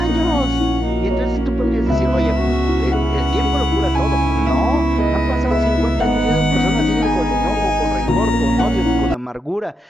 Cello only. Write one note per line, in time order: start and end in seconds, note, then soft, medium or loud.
0.00 0.84 C#4 medium
0.85 1.37 D#4 medium
1.36 1.88 C#4 medium
1.87 2.39 E4 medium
2.38 2.91 F#4 medium
2.90 5.98 E4 medium
5.99 6.52 D#4 medium
6.51 7.05 C#4 medium
7.03 7.56 B3 medium
7.55 8.07 D#4 medium
8.06 9.14 C#4 medium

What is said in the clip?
años. Y entonces tú podrías decir, oye, pues el, el, tiempo lo cura todo. Pues no, han pasado 50 años y esas personas siguen con enojo, con rencor, con odio, con amargura,